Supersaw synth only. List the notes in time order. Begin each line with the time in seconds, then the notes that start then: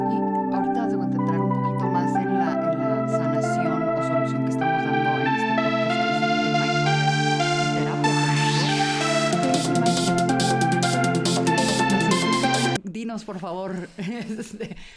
0.00 A5
0.22 A5
0.54 G5
1.19 B5
1.51 B5
1.83 A5
2.15 G5
2.47 E5
2.79 E5
3.11 E5
3.43 F5
3.65 E5
3.97 E5
4.61 G5
4.93 G5
5.26 A5
5.57 E5
5.90 F5
6.22 F5
6.54 F5
6.86 G5
7.07 G5
7.40 F5
8.04 A5
8.36 A5
8.68 G5
9.00 E5
9.33 F5
9.65 F5
9.97 F5
10.29 G5
10.50 G5
10.82 F5
11.47 A5
11.79 A5
12.11 C6
12.43 G5